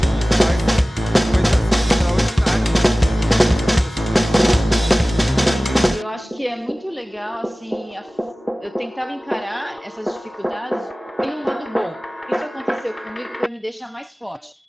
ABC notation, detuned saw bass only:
X:1
M:4/4
L:1/8
Q:1/4=160
K:Am
V:1 name="Detuned saw bass" clef=bass
A,,,4 z A,,,3 | A,,,4 z A,,,3 | A,,,4 z A,,,3 | A,,,4 C,, C,,2 E,,, |
z8 | z8 | z8 | z8 |
z8 |]